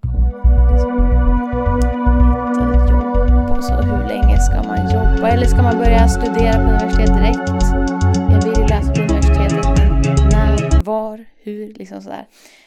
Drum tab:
HH |x-xxx-xxx-xxx-xx|x-xxx-xxx-xxx-xx|x-xxx-xxx-xxx-xx|x-xxx-xxx-xxx-xx|
BD |----------------|----------------|----------------|----------------|

HH |x-xxx-xxx-xxx-xx|
BD |o-------o-------|